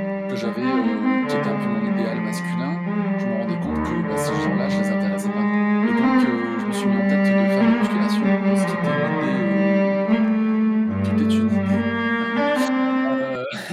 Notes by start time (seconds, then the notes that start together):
Already playing: G3
0.43 G#3
0.62 C4
0.83 A#3
1.03 C4
1.26 D3
1.46 G#3
1.87 G3
2.07 F3
2.86 G#3
3.05 G3
3.47 F3
3.65 D#2
3.86 F3
4.06 D3
4.27 D#3
4.46 G3
5.25 G#3
5.84 A#3
6.03 C4
6.22 A#3
6.62 G#3
6.81 G3
7.61 A#3
7.81 G#3
8.22 G3
8.42 G3
8.63 F3
8.84 D3
9.03 D#3
9.25 G3
10.07 A3
10.12 A#3
10.19 A3
10.89 G2
11.10 A3
11.51 G3
11.73 A#3
12.36 D4
12.56 C4